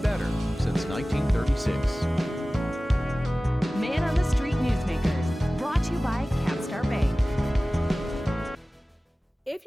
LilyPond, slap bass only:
\new Staff \with { instrumentName = "Slap bass" } { \clef bass \time 4/4 \key a \lydian \tempo 4 = 84 a,,8. e,,16 r8 cis,16 a,,16 r16 cis,16 r16 e,16 r8 a,,16 r16 | e,,8. b,,16 r8 gis,,16 e,,16 r16 gis,,16 e,,8 e,16 r16 e,,16 r16 | a,,8. e,,16 r8 cis,16 a,,16 r16 cis,16 r16 e,16 r8 a,,16 r16 | }